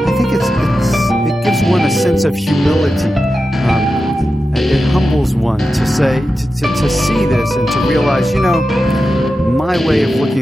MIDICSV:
0, 0, Header, 1, 5, 480
1, 0, Start_track
1, 0, Tempo, 518583
1, 53, Time_signature, 4, 2, 24, 8
1, 9612, End_track
2, 0, Start_track
2, 0, Title_t, "Clean electric guitar"
2, 0, Program_c, 0, 27
2, 68, Note_on_c, 0, 72, 99
2, 215, Note_off_c, 0, 72, 0
2, 222, Note_on_c, 0, 70, 110
2, 373, Note_off_c, 0, 70, 0
2, 388, Note_on_c, 0, 72, 93
2, 536, Note_off_c, 0, 72, 0
2, 536, Note_on_c, 0, 74, 97
2, 712, Note_off_c, 0, 74, 0
2, 712, Note_on_c, 0, 72, 98
2, 858, Note_off_c, 0, 72, 0
2, 866, Note_on_c, 0, 74, 92
2, 1014, Note_off_c, 0, 74, 0
2, 1021, Note_on_c, 0, 79, 96
2, 1172, Note_off_c, 0, 79, 0
2, 1201, Note_on_c, 0, 74, 91
2, 1342, Note_off_c, 0, 74, 0
2, 1358, Note_on_c, 0, 79, 87
2, 1501, Note_off_c, 0, 79, 0
2, 1660, Note_on_c, 0, 79, 97
2, 1812, Note_off_c, 0, 79, 0
2, 1818, Note_on_c, 0, 71, 116
2, 2075, Note_off_c, 0, 71, 0
2, 2454, Note_on_c, 0, 71, 103
2, 2608, Note_off_c, 0, 71, 0
2, 2608, Note_on_c, 0, 74, 98
2, 2921, Note_off_c, 0, 74, 0
2, 2929, Note_on_c, 0, 76, 96
2, 3094, Note_off_c, 0, 76, 0
2, 3094, Note_on_c, 0, 79, 94
2, 3404, Note_off_c, 0, 79, 0
2, 3418, Note_on_c, 0, 79, 109
2, 3881, Note_off_c, 0, 79, 0
2, 6149, Note_on_c, 0, 74, 107
2, 6319, Note_off_c, 0, 74, 0
2, 6319, Note_on_c, 0, 71, 81
2, 6466, Note_off_c, 0, 71, 0
2, 6466, Note_on_c, 0, 74, 83
2, 6616, Note_off_c, 0, 74, 0
2, 6623, Note_on_c, 0, 71, 83
2, 6779, Note_off_c, 0, 71, 0
2, 6779, Note_on_c, 0, 74, 94
2, 6932, Note_off_c, 0, 74, 0
2, 6949, Note_on_c, 0, 71, 88
2, 7097, Note_off_c, 0, 71, 0
2, 7107, Note_on_c, 0, 74, 86
2, 7245, Note_off_c, 0, 74, 0
2, 7249, Note_on_c, 0, 71, 89
2, 7412, Note_off_c, 0, 71, 0
2, 7412, Note_on_c, 0, 74, 97
2, 7569, Note_off_c, 0, 74, 0
2, 7569, Note_on_c, 0, 71, 83
2, 7738, Note_off_c, 0, 71, 0
2, 7738, Note_on_c, 0, 74, 96
2, 7892, Note_off_c, 0, 74, 0
2, 7901, Note_on_c, 0, 72, 91
2, 8041, Note_off_c, 0, 72, 0
2, 8052, Note_on_c, 0, 72, 98
2, 8985, Note_off_c, 0, 72, 0
2, 9612, End_track
3, 0, Start_track
3, 0, Title_t, "Overdriven electric guitar"
3, 0, Program_c, 1, 29
3, 373, Note_on_c, 1, 64, 94
3, 381, Note_on_c, 1, 58, 98
3, 382, Note_on_c, 1, 55, 79
3, 389, Note_on_c, 1, 48, 77
3, 525, Note_off_c, 1, 48, 0
3, 526, Note_off_c, 1, 55, 0
3, 529, Note_off_c, 1, 58, 0
3, 531, Note_off_c, 1, 64, 0
3, 537, Note_on_c, 1, 48, 69
3, 537, Note_on_c, 1, 55, 78
3, 540, Note_on_c, 1, 58, 79
3, 544, Note_on_c, 1, 64, 80
3, 905, Note_off_c, 1, 48, 0
3, 905, Note_off_c, 1, 55, 0
3, 906, Note_off_c, 1, 58, 0
3, 908, Note_off_c, 1, 64, 0
3, 1342, Note_on_c, 1, 64, 99
3, 1347, Note_on_c, 1, 58, 99
3, 1351, Note_on_c, 1, 55, 85
3, 1353, Note_on_c, 1, 48, 85
3, 1485, Note_off_c, 1, 48, 0
3, 1491, Note_off_c, 1, 55, 0
3, 1496, Note_off_c, 1, 64, 0
3, 1496, Note_on_c, 1, 48, 80
3, 1498, Note_off_c, 1, 58, 0
3, 1502, Note_on_c, 1, 55, 82
3, 1508, Note_on_c, 1, 58, 79
3, 1509, Note_on_c, 1, 64, 90
3, 1865, Note_off_c, 1, 48, 0
3, 1868, Note_off_c, 1, 55, 0
3, 1870, Note_off_c, 1, 58, 0
3, 1871, Note_off_c, 1, 64, 0
3, 2289, Note_on_c, 1, 62, 100
3, 2299, Note_on_c, 1, 53, 83
3, 2299, Note_on_c, 1, 59, 86
3, 2302, Note_on_c, 1, 43, 76
3, 2449, Note_off_c, 1, 62, 0
3, 2450, Note_off_c, 1, 43, 0
3, 2454, Note_off_c, 1, 53, 0
3, 2454, Note_off_c, 1, 59, 0
3, 2461, Note_on_c, 1, 43, 68
3, 2467, Note_on_c, 1, 53, 84
3, 2468, Note_on_c, 1, 59, 80
3, 2469, Note_on_c, 1, 62, 81
3, 2827, Note_off_c, 1, 43, 0
3, 2830, Note_off_c, 1, 53, 0
3, 2831, Note_off_c, 1, 59, 0
3, 2831, Note_off_c, 1, 62, 0
3, 3269, Note_on_c, 1, 64, 100
3, 3272, Note_on_c, 1, 55, 92
3, 3274, Note_on_c, 1, 58, 104
3, 3280, Note_on_c, 1, 48, 75
3, 3411, Note_off_c, 1, 48, 0
3, 3419, Note_off_c, 1, 64, 0
3, 3421, Note_off_c, 1, 55, 0
3, 3422, Note_off_c, 1, 58, 0
3, 3423, Note_on_c, 1, 48, 82
3, 3430, Note_on_c, 1, 55, 85
3, 3433, Note_on_c, 1, 58, 92
3, 3438, Note_on_c, 1, 64, 93
3, 3788, Note_off_c, 1, 48, 0
3, 3792, Note_off_c, 1, 55, 0
3, 3793, Note_off_c, 1, 58, 0
3, 3796, Note_off_c, 1, 64, 0
3, 4224, Note_on_c, 1, 66, 99
3, 4226, Note_on_c, 1, 60, 89
3, 4231, Note_on_c, 1, 57, 82
3, 4233, Note_on_c, 1, 50, 77
3, 4362, Note_off_c, 1, 57, 0
3, 4363, Note_off_c, 1, 50, 0
3, 4366, Note_off_c, 1, 60, 0
3, 4373, Note_off_c, 1, 66, 0
3, 4374, Note_on_c, 1, 50, 68
3, 4374, Note_on_c, 1, 57, 71
3, 4377, Note_on_c, 1, 60, 79
3, 4384, Note_on_c, 1, 66, 80
3, 4744, Note_off_c, 1, 50, 0
3, 4744, Note_off_c, 1, 57, 0
3, 4745, Note_off_c, 1, 60, 0
3, 4749, Note_off_c, 1, 66, 0
3, 5180, Note_on_c, 1, 66, 102
3, 5182, Note_on_c, 1, 60, 93
3, 5187, Note_on_c, 1, 57, 92
3, 5193, Note_on_c, 1, 50, 91
3, 5327, Note_off_c, 1, 50, 0
3, 5330, Note_off_c, 1, 57, 0
3, 5335, Note_off_c, 1, 66, 0
3, 5336, Note_off_c, 1, 60, 0
3, 5338, Note_on_c, 1, 50, 80
3, 5341, Note_on_c, 1, 57, 77
3, 5348, Note_on_c, 1, 60, 88
3, 5349, Note_on_c, 1, 66, 95
3, 5706, Note_off_c, 1, 50, 0
3, 5708, Note_off_c, 1, 57, 0
3, 5711, Note_off_c, 1, 60, 0
3, 5712, Note_off_c, 1, 66, 0
3, 6144, Note_on_c, 1, 62, 97
3, 6152, Note_on_c, 1, 53, 82
3, 6153, Note_on_c, 1, 59, 86
3, 6157, Note_on_c, 1, 43, 77
3, 6298, Note_off_c, 1, 62, 0
3, 6300, Note_off_c, 1, 43, 0
3, 6301, Note_off_c, 1, 53, 0
3, 6302, Note_off_c, 1, 59, 0
3, 6311, Note_on_c, 1, 43, 69
3, 6315, Note_on_c, 1, 59, 71
3, 6316, Note_on_c, 1, 53, 75
3, 6320, Note_on_c, 1, 62, 78
3, 6673, Note_off_c, 1, 43, 0
3, 6675, Note_off_c, 1, 59, 0
3, 6676, Note_off_c, 1, 53, 0
3, 6678, Note_off_c, 1, 62, 0
3, 7105, Note_on_c, 1, 62, 90
3, 7112, Note_on_c, 1, 53, 84
3, 7113, Note_on_c, 1, 59, 90
3, 7118, Note_on_c, 1, 43, 80
3, 7249, Note_off_c, 1, 43, 0
3, 7256, Note_off_c, 1, 53, 0
3, 7257, Note_off_c, 1, 59, 0
3, 7258, Note_off_c, 1, 62, 0
3, 7260, Note_on_c, 1, 43, 80
3, 7267, Note_on_c, 1, 53, 82
3, 7268, Note_on_c, 1, 59, 82
3, 7273, Note_on_c, 1, 62, 90
3, 7628, Note_off_c, 1, 43, 0
3, 7631, Note_off_c, 1, 53, 0
3, 7632, Note_off_c, 1, 59, 0
3, 7634, Note_off_c, 1, 62, 0
3, 8048, Note_on_c, 1, 64, 94
3, 8051, Note_on_c, 1, 58, 93
3, 8053, Note_on_c, 1, 55, 90
3, 8056, Note_on_c, 1, 48, 84
3, 8192, Note_off_c, 1, 48, 0
3, 8198, Note_off_c, 1, 55, 0
3, 8203, Note_on_c, 1, 48, 68
3, 8204, Note_off_c, 1, 58, 0
3, 8205, Note_off_c, 1, 64, 0
3, 8209, Note_on_c, 1, 55, 70
3, 8215, Note_on_c, 1, 58, 80
3, 8216, Note_on_c, 1, 64, 80
3, 8580, Note_off_c, 1, 48, 0
3, 8583, Note_off_c, 1, 55, 0
3, 8586, Note_off_c, 1, 58, 0
3, 8586, Note_off_c, 1, 64, 0
3, 9018, Note_on_c, 1, 64, 104
3, 9022, Note_on_c, 1, 58, 97
3, 9023, Note_on_c, 1, 55, 95
3, 9029, Note_on_c, 1, 48, 76
3, 9166, Note_off_c, 1, 48, 0
3, 9170, Note_off_c, 1, 55, 0
3, 9175, Note_off_c, 1, 64, 0
3, 9177, Note_off_c, 1, 58, 0
3, 9178, Note_on_c, 1, 48, 77
3, 9181, Note_on_c, 1, 55, 89
3, 9189, Note_on_c, 1, 58, 85
3, 9192, Note_on_c, 1, 64, 78
3, 9547, Note_off_c, 1, 48, 0
3, 9549, Note_off_c, 1, 55, 0
3, 9552, Note_off_c, 1, 58, 0
3, 9554, Note_off_c, 1, 64, 0
3, 9612, End_track
4, 0, Start_track
4, 0, Title_t, "Fingered electric bass"
4, 0, Program_c, 2, 33
4, 51, Note_on_c, 2, 36, 83
4, 517, Note_off_c, 2, 36, 0
4, 526, Note_on_c, 2, 34, 97
4, 995, Note_off_c, 2, 34, 0
4, 1015, Note_on_c, 2, 46, 96
4, 1480, Note_off_c, 2, 46, 0
4, 1489, Note_on_c, 2, 44, 89
4, 1956, Note_off_c, 2, 44, 0
4, 1976, Note_on_c, 2, 43, 87
4, 2440, Note_off_c, 2, 43, 0
4, 2452, Note_on_c, 2, 41, 91
4, 2753, Note_off_c, 2, 41, 0
4, 2930, Note_on_c, 2, 36, 90
4, 3397, Note_off_c, 2, 36, 0
4, 3421, Note_on_c, 2, 40, 105
4, 3883, Note_off_c, 2, 40, 0
4, 3894, Note_on_c, 2, 38, 88
4, 4359, Note_off_c, 2, 38, 0
4, 4378, Note_on_c, 2, 37, 101
4, 4841, Note_off_c, 2, 37, 0
4, 4849, Note_on_c, 2, 36, 101
4, 5317, Note_off_c, 2, 36, 0
4, 5336, Note_on_c, 2, 33, 98
4, 5801, Note_off_c, 2, 33, 0
4, 5818, Note_on_c, 2, 35, 87
4, 6282, Note_off_c, 2, 35, 0
4, 6294, Note_on_c, 2, 31, 96
4, 6760, Note_off_c, 2, 31, 0
4, 6774, Note_on_c, 2, 33, 95
4, 7240, Note_off_c, 2, 33, 0
4, 7250, Note_on_c, 2, 35, 97
4, 7718, Note_off_c, 2, 35, 0
4, 7726, Note_on_c, 2, 36, 85
4, 8193, Note_off_c, 2, 36, 0
4, 8198, Note_on_c, 2, 38, 90
4, 8507, Note_off_c, 2, 38, 0
4, 8690, Note_on_c, 2, 40, 87
4, 9158, Note_off_c, 2, 40, 0
4, 9166, Note_on_c, 2, 45, 94
4, 9612, Note_off_c, 2, 45, 0
4, 9612, End_track
5, 0, Start_track
5, 0, Title_t, "Muted fingered electric bass strokes"
5, 2780, Note_on_c, 9, 29, 43
5, 2873, Note_off_c, 9, 29, 0
5, 8531, Note_on_c, 9, 29, 45
5, 8623, Note_off_c, 9, 29, 0
5, 9612, End_track
0, 0, End_of_file